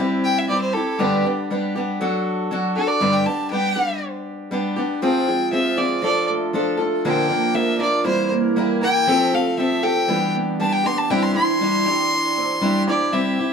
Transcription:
0.00 C3 G3 C4 E4 G4
0.24 G5
0.38 E5
0.49 G3 C4 E4 G4 D5
0.61 C5
0.74 C4 E4 G4 A4
0.99 G2 D3 G3 B3 D4 G4
1.25 G3 B3 D4 G4
1.50 G3 B3 D4 G4
1.75 G3 B3 D4 G4
2.01 F#3 D4 F#4 A4
2.51 F#3 D4 F#4 A4
2.76 D4 F#4 A4
2.88 D5
3.00 G2 D3 G3 B3 D4 G4
3.13 G5
3.26 G3 B3 D4 G4 A5
3.51 G3 B3 D4 G4 G5
3.76 G3 B3 D4 G4
4.51 G3 B3 D4 G4
4.76 G3 B3 D4 G4
5.02 F3 C4 F4 G#4 G5
5.27 G#3 C4 F4 G#4
5.52 F3 C4 F4 G#4 E5
5.77 C4 F4 G#4 D5
6.02 F3 D4 F4 A4 D5
6.29 A3
6.53 F3 D4 F4 A4
6.77 A3 D4 F4 A4
7.05 A#2 D3 F3 A#3 D4 A#4 G5
7.28 F3 A#3 D4 A#4
7.54 F3 A#3 D4 A#4 E5
7.78 F3 A#3 D4 F4 A#4 D5
8.04 C3 E3 G3 A#3 E4 A#4 C5
8.32 A#3
8.56 G3 A#3 E4 G4 A#4
8.81 A#3 E4 A#4 G5
9.07 F3 C4 G4 A4
9.33 A3 C4 G4 A4 F5
9.58 F3 C4 G4 A4 E5
9.83 C4 G4 A4 G5
10.08 E3 G3 B3 D4 G4
10.35 B3
10.60 G3 B3 D4 G4 A5
10.73 G5
10.84 B3 D4 G4 C6
10.98 A5
11.10 C3 E3 G3 D4 E4 G4 G5
11.22 C6
11.35 C4 D4 E4 G4 C6
11.61 G3 D4 E4 G4
11.86 D4 E4 G4
12.12 D4
12.37 C4
12.61 G3 D4 E4 G4
12.87 C4 D4 E4 G4 D5
13.12 C3 G3 C4 E4 G4 E5
13.39 C4 E4 G4

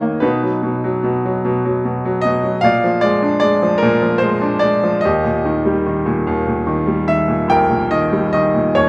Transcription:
Already playing: D#3 C#5 D#5
0.00 A#3
0.20 B2 D#4 B4
0.43 F#3
0.62 B2
0.84 F#3
1.03 B2
1.25 F#3
1.45 B2
1.65 F#3
1.85 B2
2.05 F#3
2.21 B2 D#5
2.44 F#3
2.61 A#2 D5 F5
2.84 F3
3.01 G#3 D5
3.22 D4
3.40 G#3 D5
3.62 F3
3.78 A#4
3.82 A#2
4.02 F3
4.18 C5
4.22 G#3
4.42 D4
4.59 G#3 D5
4.83 F3
5.01 D#5
5.05 D#2 G4
5.24 A#2
5.45 D#3
5.65 G3
5.86 D#3
6.06 A#2
6.27 D#2
6.47 A#2
6.67 D#3
6.87 G3
7.07 D#3 E5
7.28 A#2
7.48 A#1 A#4 G5
7.70 A#2
7.91 D#3 D#5
8.12 G3
8.33 D#3 D#5
8.54 A#2
8.75 D#2 C#5

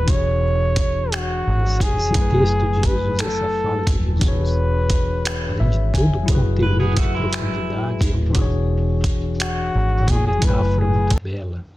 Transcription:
Already playing: B4
0.03 E3 D4
0.08 E1 F#4 G4 C#5, kick, closed hi-hat
0.14 G#4 C#5
0.76 kick, closed hi-hat
1.12 F#4, finger snap, closed hi-hat
1.47 G#1
1.80 F1 G#4, kick, closed hi-hat
2.10 F#3 E4
2.14 F#1 G#5, kick, closed hi-hat
2.18 A3 B4
2.83 B4, kick, closed hi-hat
3.19 A4, finger snap, closed hi-hat
3.87 D#1, kick, closed hi-hat
4.17 E3 D4
4.21 E1 F#4 G#4 B4, kick, closed hi-hat
4.28 C#5
4.90 kick, closed hi-hat
5.25 finger snap, closed hi-hat
5.60 G#1 E5
5.94 F1 G#5, kick, closed hi-hat
6.23 F#3 E4
6.28 F#1 F#4 G#4, kick, closed hi-hat
6.35 B4
6.63 B4
6.80 B3 G#4
6.96 A3 F#4, kick, closed hi-hat
7.14 G#3 E4
7.33 finger snap, closed hi-hat
8.01 D#1, kick, closed hi-hat
8.30 E3 D4
8.35 E1 F#4, kick, closed hi-hat
8.39 G#4 C#5
9.04 kick, closed hi-hat
9.40 F#4, finger snap, closed hi-hat
9.75 G#1
10.08 F1 G#4, kick, closed hi-hat
10.27 G#4
10.38 F#3 E4
10.42 F#1 B4 G#5, kick, closed hi-hat
10.46 A3 B4
10.80 G#4
11.10 A4, kick, closed hi-hat

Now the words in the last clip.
essa, esse texto de Jesus, essa fala de Jesus, além de todo o conteúdo de profundidade, é uma, é uma metáfora muito bela,